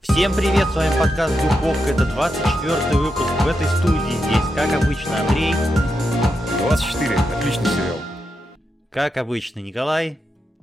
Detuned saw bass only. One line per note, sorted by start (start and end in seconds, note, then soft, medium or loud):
0.09 0.42 C2 medium
0.45 0.78 C2 loud
0.80 0.98 C2 loud
1.27 1.60 C2 loud
1.63 1.96 C2 loud
1.98 2.31 F1 medium
2.33 2.67 F1 loud
2.69 2.87 F1 medium
3.16 3.49 F1 loud
3.52 3.85 F2 loud
3.87 4.20 D#1 loud
4.22 4.56 D#1 loud
4.58 4.76 D#1 medium
5.05 5.38 D#1 medium
5.41 5.74 D#2 loud
5.76 6.09 A#1 loud
6.11 6.44 A#1 loud
6.47 6.64 A#1 medium
6.94 7.27 A#1 loud
7.30 7.63 A#1 loud
7.65 7.87 F1 loud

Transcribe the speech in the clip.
Всем привет, с вами подкаст Духовка, это 24 выпуск в этой студии здесь, как обычно, Андрей. 24, отличный сериал. Как обычно, Николай.